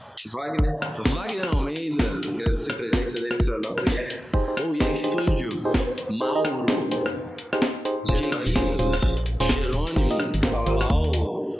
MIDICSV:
0, 0, Header, 1, 4, 480
1, 0, Start_track
1, 0, Tempo, 468750
1, 601, Time_signature, 4, 2, 24, 8
1, 11538, End_track
2, 0, Start_track
2, 0, Title_t, "FM electric piano"
2, 0, Program_c, 0, 5
2, 4440, Note_on_c, 0, 63, 82
2, 4440, Note_on_c, 0, 67, 77
2, 4440, Note_on_c, 0, 68, 78
2, 4440, Note_on_c, 0, 72, 94
2, 4549, Note_off_c, 0, 63, 0
2, 4549, Note_off_c, 0, 67, 0
2, 4549, Note_off_c, 0, 68, 0
2, 4549, Note_off_c, 0, 72, 0
2, 4586, Note_on_c, 0, 63, 77
2, 4586, Note_on_c, 0, 67, 71
2, 4586, Note_on_c, 0, 68, 66
2, 4586, Note_on_c, 0, 72, 87
2, 4656, Note_off_c, 0, 63, 0
2, 4656, Note_off_c, 0, 67, 0
2, 4656, Note_off_c, 0, 68, 0
2, 4656, Note_off_c, 0, 72, 0
2, 4920, Note_on_c, 0, 63, 93
2, 4920, Note_on_c, 0, 67, 85
2, 4920, Note_on_c, 0, 68, 85
2, 4920, Note_on_c, 0, 72, 102
2, 5084, Note_off_c, 0, 63, 0
2, 5084, Note_off_c, 0, 67, 0
2, 5084, Note_off_c, 0, 68, 0
2, 5084, Note_off_c, 0, 72, 0
2, 5160, Note_on_c, 0, 63, 77
2, 5160, Note_on_c, 0, 67, 72
2, 5160, Note_on_c, 0, 68, 68
2, 5160, Note_on_c, 0, 72, 84
2, 5324, Note_off_c, 0, 63, 0
2, 5324, Note_off_c, 0, 67, 0
2, 5324, Note_off_c, 0, 68, 0
2, 5324, Note_off_c, 0, 72, 0
2, 5401, Note_on_c, 0, 63, 75
2, 5401, Note_on_c, 0, 67, 68
2, 5401, Note_on_c, 0, 68, 66
2, 5401, Note_on_c, 0, 72, 80
2, 5509, Note_off_c, 0, 63, 0
2, 5509, Note_off_c, 0, 67, 0
2, 5509, Note_off_c, 0, 68, 0
2, 5509, Note_off_c, 0, 72, 0
2, 5788, Note_on_c, 0, 63, 87
2, 5788, Note_on_c, 0, 67, 78
2, 5788, Note_on_c, 0, 68, 79
2, 5788, Note_on_c, 0, 72, 97
2, 5857, Note_off_c, 0, 63, 0
2, 5857, Note_off_c, 0, 67, 0
2, 5857, Note_off_c, 0, 68, 0
2, 5857, Note_off_c, 0, 72, 0
2, 6361, Note_on_c, 0, 63, 77
2, 6361, Note_on_c, 0, 67, 74
2, 6361, Note_on_c, 0, 68, 75
2, 6361, Note_on_c, 0, 72, 91
2, 6486, Note_off_c, 0, 63, 0
2, 6486, Note_off_c, 0, 67, 0
2, 6486, Note_off_c, 0, 68, 0
2, 6486, Note_off_c, 0, 72, 0
2, 6507, Note_on_c, 0, 63, 84
2, 6507, Note_on_c, 0, 67, 77
2, 6507, Note_on_c, 0, 75, 90
2, 6508, Note_on_c, 0, 68, 75
2, 6576, Note_off_c, 0, 63, 0
2, 6576, Note_off_c, 0, 67, 0
2, 6576, Note_off_c, 0, 75, 0
2, 6577, Note_off_c, 0, 68, 0
2, 6841, Note_on_c, 0, 63, 73
2, 6841, Note_on_c, 0, 67, 67
2, 6841, Note_on_c, 0, 68, 67
2, 6841, Note_on_c, 0, 72, 79
2, 6949, Note_off_c, 0, 63, 0
2, 6949, Note_off_c, 0, 67, 0
2, 6949, Note_off_c, 0, 68, 0
2, 6949, Note_off_c, 0, 72, 0
2, 7081, Note_on_c, 0, 63, 70
2, 7081, Note_on_c, 0, 67, 66
2, 7081, Note_on_c, 0, 68, 66
2, 7081, Note_on_c, 0, 72, 76
2, 7244, Note_off_c, 0, 63, 0
2, 7244, Note_off_c, 0, 67, 0
2, 7244, Note_off_c, 0, 68, 0
2, 7245, Note_off_c, 0, 72, 0
2, 7707, Note_on_c, 0, 72, 89
2, 7708, Note_on_c, 0, 63, 77
2, 7708, Note_on_c, 0, 67, 78
2, 7708, Note_on_c, 0, 68, 73
2, 7827, Note_off_c, 0, 68, 0
2, 7827, Note_off_c, 0, 72, 0
2, 7828, Note_off_c, 0, 63, 0
2, 7828, Note_off_c, 0, 67, 0
2, 8041, Note_on_c, 0, 63, 78
2, 8041, Note_on_c, 0, 67, 73
2, 8041, Note_on_c, 0, 68, 72
2, 8041, Note_on_c, 0, 72, 87
2, 8149, Note_off_c, 0, 63, 0
2, 8149, Note_off_c, 0, 67, 0
2, 8149, Note_off_c, 0, 68, 0
2, 8149, Note_off_c, 0, 72, 0
2, 8281, Note_on_c, 0, 68, 83
2, 8281, Note_on_c, 0, 72, 102
2, 8282, Note_on_c, 0, 61, 86
2, 8282, Note_on_c, 0, 65, 81
2, 8389, Note_off_c, 0, 68, 0
2, 8389, Note_off_c, 0, 72, 0
2, 8390, Note_off_c, 0, 61, 0
2, 8390, Note_off_c, 0, 65, 0
2, 8429, Note_on_c, 0, 61, 75
2, 8429, Note_on_c, 0, 65, 72
2, 8429, Note_on_c, 0, 68, 70
2, 8429, Note_on_c, 0, 72, 83
2, 8497, Note_off_c, 0, 61, 0
2, 8497, Note_off_c, 0, 65, 0
2, 8497, Note_off_c, 0, 68, 0
2, 8497, Note_off_c, 0, 72, 0
2, 8761, Note_on_c, 0, 61, 94
2, 8761, Note_on_c, 0, 65, 84
2, 8762, Note_on_c, 0, 68, 88
2, 8762, Note_on_c, 0, 72, 102
2, 8925, Note_off_c, 0, 61, 0
2, 8925, Note_off_c, 0, 65, 0
2, 8925, Note_off_c, 0, 68, 0
2, 8925, Note_off_c, 0, 72, 0
2, 9002, Note_on_c, 0, 68, 73
2, 9002, Note_on_c, 0, 72, 91
2, 9003, Note_on_c, 0, 61, 77
2, 9003, Note_on_c, 0, 65, 74
2, 9165, Note_off_c, 0, 61, 0
2, 9165, Note_off_c, 0, 65, 0
2, 9165, Note_off_c, 0, 68, 0
2, 9165, Note_off_c, 0, 72, 0
2, 9241, Note_on_c, 0, 61, 71
2, 9241, Note_on_c, 0, 65, 68
2, 9241, Note_on_c, 0, 68, 66
2, 9241, Note_on_c, 0, 72, 82
2, 9349, Note_off_c, 0, 61, 0
2, 9349, Note_off_c, 0, 65, 0
2, 9349, Note_off_c, 0, 68, 0
2, 9349, Note_off_c, 0, 72, 0
2, 9629, Note_on_c, 0, 61, 94
2, 9629, Note_on_c, 0, 65, 81
2, 9629, Note_on_c, 0, 68, 85
2, 9629, Note_on_c, 0, 72, 104
2, 9697, Note_off_c, 0, 61, 0
2, 9697, Note_off_c, 0, 65, 0
2, 9697, Note_off_c, 0, 68, 0
2, 9697, Note_off_c, 0, 72, 0
2, 10202, Note_on_c, 0, 65, 83
2, 10202, Note_on_c, 0, 67, 76
2, 10202, Note_on_c, 0, 70, 77
2, 10202, Note_on_c, 0, 72, 86
2, 10326, Note_off_c, 0, 65, 0
2, 10326, Note_off_c, 0, 67, 0
2, 10326, Note_off_c, 0, 70, 0
2, 10326, Note_off_c, 0, 72, 0
2, 10349, Note_on_c, 0, 65, 84
2, 10349, Note_on_c, 0, 67, 75
2, 10349, Note_on_c, 0, 70, 76
2, 10349, Note_on_c, 0, 75, 93
2, 10417, Note_off_c, 0, 65, 0
2, 10417, Note_off_c, 0, 67, 0
2, 10417, Note_off_c, 0, 70, 0
2, 10417, Note_off_c, 0, 75, 0
2, 10682, Note_on_c, 0, 65, 76
2, 10682, Note_on_c, 0, 67, 66
2, 10682, Note_on_c, 0, 70, 69
2, 10682, Note_on_c, 0, 72, 84
2, 10790, Note_off_c, 0, 65, 0
2, 10790, Note_off_c, 0, 67, 0
2, 10790, Note_off_c, 0, 70, 0
2, 10790, Note_off_c, 0, 72, 0
2, 10922, Note_on_c, 0, 65, 72
2, 10922, Note_on_c, 0, 67, 65
2, 10922, Note_on_c, 0, 70, 64
2, 10922, Note_on_c, 0, 72, 80
2, 11085, Note_off_c, 0, 65, 0
2, 11085, Note_off_c, 0, 67, 0
2, 11085, Note_off_c, 0, 70, 0
2, 11085, Note_off_c, 0, 72, 0
2, 11538, End_track
3, 0, Start_track
3, 0, Title_t, "FM bass"
3, 0, Program_c, 1, 39
3, 8282, Note_on_c, 1, 27, 96
3, 8404, Note_off_c, 1, 27, 0
3, 8669, Note_on_c, 1, 27, 83
3, 8978, Note_off_c, 1, 27, 0
3, 9003, Note_on_c, 1, 27, 96
3, 9212, Note_off_c, 1, 27, 0
3, 9242, Note_on_c, 1, 34, 90
3, 9591, Note_off_c, 1, 34, 0
3, 9630, Note_on_c, 1, 27, 92
3, 9938, Note_off_c, 1, 27, 0
3, 9964, Note_on_c, 1, 27, 80
3, 10085, Note_off_c, 1, 27, 0
3, 10202, Note_on_c, 1, 32, 100
3, 10325, Note_off_c, 1, 32, 0
3, 10590, Note_on_c, 1, 32, 82
3, 10898, Note_off_c, 1, 32, 0
3, 10924, Note_on_c, 1, 32, 95
3, 11132, Note_off_c, 1, 32, 0
3, 11162, Note_on_c, 1, 39, 89
3, 11510, Note_off_c, 1, 39, 0
3, 11538, End_track
4, 0, Start_track
4, 0, Title_t, "Drums"
4, 601, Note_on_c, 9, 36, 110
4, 703, Note_off_c, 9, 36, 0
4, 840, Note_on_c, 9, 37, 53
4, 840, Note_on_c, 9, 42, 101
4, 943, Note_off_c, 9, 37, 0
4, 943, Note_off_c, 9, 42, 0
4, 1080, Note_on_c, 9, 38, 103
4, 1081, Note_on_c, 9, 36, 109
4, 1183, Note_off_c, 9, 36, 0
4, 1183, Note_off_c, 9, 38, 0
4, 1321, Note_on_c, 9, 42, 90
4, 1423, Note_off_c, 9, 42, 0
4, 1467, Note_on_c, 9, 37, 53
4, 1561, Note_on_c, 9, 36, 107
4, 1570, Note_off_c, 9, 37, 0
4, 1663, Note_off_c, 9, 36, 0
4, 1801, Note_on_c, 9, 42, 98
4, 1904, Note_off_c, 9, 42, 0
4, 2041, Note_on_c, 9, 36, 111
4, 2041, Note_on_c, 9, 38, 107
4, 2143, Note_off_c, 9, 36, 0
4, 2143, Note_off_c, 9, 38, 0
4, 2281, Note_on_c, 9, 42, 86
4, 2384, Note_off_c, 9, 42, 0
4, 2521, Note_on_c, 9, 36, 110
4, 2623, Note_off_c, 9, 36, 0
4, 2761, Note_on_c, 9, 37, 54
4, 2761, Note_on_c, 9, 42, 100
4, 2864, Note_off_c, 9, 37, 0
4, 2864, Note_off_c, 9, 42, 0
4, 3000, Note_on_c, 9, 36, 108
4, 3001, Note_on_c, 9, 38, 109
4, 3103, Note_off_c, 9, 36, 0
4, 3103, Note_off_c, 9, 38, 0
4, 3240, Note_on_c, 9, 42, 86
4, 3343, Note_off_c, 9, 42, 0
4, 3387, Note_on_c, 9, 37, 50
4, 3480, Note_on_c, 9, 36, 114
4, 3489, Note_off_c, 9, 37, 0
4, 3582, Note_off_c, 9, 36, 0
4, 3720, Note_on_c, 9, 42, 99
4, 3822, Note_off_c, 9, 42, 0
4, 3867, Note_on_c, 9, 37, 54
4, 3960, Note_on_c, 9, 36, 114
4, 3960, Note_on_c, 9, 38, 115
4, 3970, Note_off_c, 9, 37, 0
4, 4062, Note_off_c, 9, 36, 0
4, 4063, Note_off_c, 9, 38, 0
4, 4201, Note_on_c, 9, 42, 85
4, 4303, Note_off_c, 9, 42, 0
4, 4440, Note_on_c, 9, 36, 111
4, 4542, Note_off_c, 9, 36, 0
4, 4681, Note_on_c, 9, 37, 54
4, 4681, Note_on_c, 9, 42, 97
4, 4783, Note_off_c, 9, 37, 0
4, 4783, Note_off_c, 9, 42, 0
4, 4920, Note_on_c, 9, 36, 117
4, 4920, Note_on_c, 9, 38, 112
4, 5022, Note_off_c, 9, 36, 0
4, 5022, Note_off_c, 9, 38, 0
4, 5160, Note_on_c, 9, 42, 83
4, 5262, Note_off_c, 9, 42, 0
4, 5307, Note_on_c, 9, 37, 52
4, 5400, Note_on_c, 9, 36, 123
4, 5409, Note_off_c, 9, 37, 0
4, 5503, Note_off_c, 9, 36, 0
4, 5641, Note_on_c, 9, 42, 93
4, 5743, Note_off_c, 9, 42, 0
4, 5881, Note_on_c, 9, 36, 119
4, 5881, Note_on_c, 9, 38, 115
4, 5983, Note_off_c, 9, 36, 0
4, 5983, Note_off_c, 9, 38, 0
4, 6121, Note_on_c, 9, 42, 80
4, 6224, Note_off_c, 9, 42, 0
4, 6602, Note_on_c, 9, 37, 52
4, 6602, Note_on_c, 9, 42, 94
4, 6704, Note_off_c, 9, 37, 0
4, 6704, Note_off_c, 9, 42, 0
4, 6841, Note_on_c, 9, 38, 115
4, 6944, Note_off_c, 9, 38, 0
4, 7081, Note_on_c, 9, 42, 88
4, 7183, Note_off_c, 9, 42, 0
4, 7228, Note_on_c, 9, 37, 50
4, 7330, Note_off_c, 9, 37, 0
4, 7562, Note_on_c, 9, 42, 97
4, 7664, Note_off_c, 9, 42, 0
4, 7709, Note_on_c, 9, 37, 54
4, 7801, Note_on_c, 9, 38, 115
4, 7811, Note_off_c, 9, 37, 0
4, 7904, Note_off_c, 9, 38, 0
4, 8041, Note_on_c, 9, 42, 77
4, 8144, Note_off_c, 9, 42, 0
4, 8281, Note_on_c, 9, 36, 113
4, 8383, Note_off_c, 9, 36, 0
4, 8429, Note_on_c, 9, 42, 51
4, 8522, Note_off_c, 9, 42, 0
4, 8522, Note_on_c, 9, 37, 56
4, 8522, Note_on_c, 9, 42, 111
4, 8624, Note_off_c, 9, 37, 0
4, 8624, Note_off_c, 9, 42, 0
4, 8668, Note_on_c, 9, 42, 62
4, 8761, Note_on_c, 9, 36, 112
4, 8762, Note_on_c, 9, 38, 114
4, 8771, Note_off_c, 9, 42, 0
4, 8864, Note_off_c, 9, 36, 0
4, 8864, Note_off_c, 9, 38, 0
4, 9001, Note_on_c, 9, 42, 96
4, 9104, Note_off_c, 9, 42, 0
4, 9149, Note_on_c, 9, 37, 55
4, 9149, Note_on_c, 9, 42, 59
4, 9241, Note_on_c, 9, 36, 114
4, 9251, Note_off_c, 9, 37, 0
4, 9251, Note_off_c, 9, 42, 0
4, 9344, Note_off_c, 9, 36, 0
4, 9389, Note_on_c, 9, 42, 32
4, 9481, Note_off_c, 9, 42, 0
4, 9481, Note_on_c, 9, 42, 103
4, 9584, Note_off_c, 9, 42, 0
4, 9628, Note_on_c, 9, 42, 62
4, 9721, Note_on_c, 9, 38, 118
4, 9722, Note_on_c, 9, 36, 108
4, 9730, Note_off_c, 9, 42, 0
4, 9823, Note_off_c, 9, 38, 0
4, 9824, Note_off_c, 9, 36, 0
4, 9867, Note_on_c, 9, 42, 47
4, 9960, Note_off_c, 9, 42, 0
4, 9960, Note_on_c, 9, 42, 88
4, 10063, Note_off_c, 9, 42, 0
4, 10107, Note_on_c, 9, 42, 62
4, 10202, Note_on_c, 9, 36, 114
4, 10209, Note_off_c, 9, 42, 0
4, 10304, Note_off_c, 9, 36, 0
4, 10347, Note_on_c, 9, 42, 50
4, 10440, Note_off_c, 9, 42, 0
4, 10440, Note_on_c, 9, 37, 56
4, 10440, Note_on_c, 9, 42, 102
4, 10543, Note_off_c, 9, 37, 0
4, 10543, Note_off_c, 9, 42, 0
4, 10587, Note_on_c, 9, 42, 60
4, 10680, Note_on_c, 9, 38, 121
4, 10682, Note_on_c, 9, 36, 115
4, 10689, Note_off_c, 9, 42, 0
4, 10783, Note_off_c, 9, 38, 0
4, 10784, Note_off_c, 9, 36, 0
4, 10920, Note_on_c, 9, 42, 93
4, 11022, Note_off_c, 9, 42, 0
4, 11067, Note_on_c, 9, 37, 54
4, 11067, Note_on_c, 9, 42, 57
4, 11161, Note_on_c, 9, 36, 121
4, 11169, Note_off_c, 9, 37, 0
4, 11169, Note_off_c, 9, 42, 0
4, 11264, Note_off_c, 9, 36, 0
4, 11308, Note_on_c, 9, 42, 34
4, 11401, Note_off_c, 9, 42, 0
4, 11401, Note_on_c, 9, 42, 105
4, 11503, Note_off_c, 9, 42, 0
4, 11538, End_track
0, 0, End_of_file